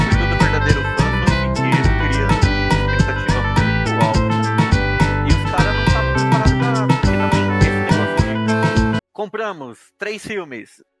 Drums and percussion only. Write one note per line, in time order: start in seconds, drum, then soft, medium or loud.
0.11 kick medium
0.11 shekere medium
0.40 snare medium
0.40 low agogo medium
0.40 shekere medium
0.69 kick medium
0.69 snare medium
0.69 shekere loud
0.98 snare medium
0.98 low agogo medium
0.98 shekere medium
1.27 kick medium
1.27 snare medium
1.27 low agogo medium
1.27 shekere medium
1.56 shekere medium
1.72 snare medium
1.72 low agogo medium
1.84 kick medium
1.84 shekere medium
2.13 shekere medium
2.29 snare medium
2.29 low agogo medium
2.42 kick medium
2.42 shekere loud
2.71 snare medium
2.71 low agogo medium
2.71 shekere medium
2.99 kick medium
2.99 snare medium
2.99 shekere medium
3.28 snare medium
3.28 low agogo medium
3.28 shekere medium
3.56 kick medium
3.56 snare medium
3.56 low agogo medium
3.56 shekere loud
3.86 shekere medium
4.01 snare medium
4.01 low agogo medium
4.14 kick medium
4.14 shekere medium
4.30 snare soft
4.43 shekere medium
4.58 snare medium
4.58 low agogo medium
4.71 kick medium
4.71 snare soft
4.71 shekere medium
5.00 snare medium
5.00 low agogo medium
5.00 shekere medium
5.30 kick medium
5.30 snare medium
5.30 shekere loud
5.45 snare soft
5.58 snare medium
5.58 low agogo medium
5.58 shekere medium
5.87 kick medium
5.87 snare medium
5.87 low agogo medium
5.87 shekere loud
6.18 shekere medium
6.32 snare medium
6.32 low agogo medium
6.45 kick medium
6.45 shekere loud
6.61 snare soft
6.75 shekere medium
6.90 snare medium
6.90 low agogo medium
7.03 kick medium
7.03 shekere medium
7.32 snare medium
7.32 low agogo medium
7.32 shekere medium
7.61 kick medium
7.61 snare medium
7.61 shekere medium
7.89 snare medium
7.89 low agogo medium
7.89 shekere medium
8.17 kick medium
8.17 snare medium
8.17 low agogo medium
8.17 shekere medium
8.49 shekere medium
8.63 snare medium
8.63 low agogo medium
8.76 kick medium
8.76 shekere medium
8.93 snare soft